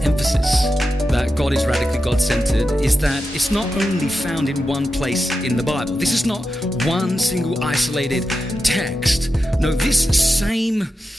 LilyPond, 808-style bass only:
\new Staff \with { instrumentName = "808-style bass" } { \clef bass \time 4/4 \key fis \phrygian \tempo 4 = 160 g,,8 b,,16 fis,,8 g,,4. d,4~ d,16~ | d,4. g,,4 g,,4 g,,8 | r1 | r1 |
r1 | r1 | e,,8. e,,8 e,,4. e,,4~ e,,16 | }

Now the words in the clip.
emphasis that God is radically God centered is that it's not only found in one place in the Bible. This is not one single isolated text. No, this same